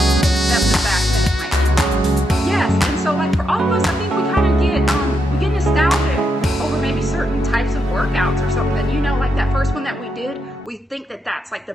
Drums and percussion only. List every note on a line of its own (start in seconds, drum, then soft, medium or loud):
0.10 shaker medium
0.23 kick loud
0.23 closed hi-hat medium
0.23 shaker medium
0.36 shaker soft
0.49 open hi-hat medium
0.49 tambourine soft
0.49 shaker medium
0.62 shaker medium
0.75 kick loud
0.75 snare medium
0.75 clap loud
0.75 closed hi-hat medium
0.75 tambourine medium
0.75 shaker medium
0.88 shaker medium
1.00 open hi-hat medium
1.00 tambourine medium
1.00 shaker soft
1.13 shaker medium
1.26 kick loud
1.26 closed hi-hat medium
1.26 tambourine medium
1.26 shaker medium
1.39 shaker medium
1.52 clap medium
1.52 open hi-hat medium
1.52 tambourine medium
1.52 shaker medium
1.66 shaker medium
1.78 kick loud
1.78 snare medium
1.78 clap loud
1.78 closed hi-hat medium
1.78 tambourine loud
1.78 shaker medium
1.91 shaker medium
2.04 open hi-hat medium
2.04 shaker medium
2.17 shaker medium
2.30 kick loud
2.30 crash medium
2.82 kick loud
2.82 snare medium
2.82 clap loud
3.33 kick loud
3.85 kick loud
3.85 snare medium
3.85 clap loud
4.89 snare medium
4.89 clap loud
5.92 snare medium
5.92 clap loud
6.44 kick loud
6.44 crash medium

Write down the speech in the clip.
accept the fact that it might end. Yes and so like for all of us i think we kind of get um we get nostalgic over maybe certain types of workouts or something. You know like that first one that we did we think that that's like the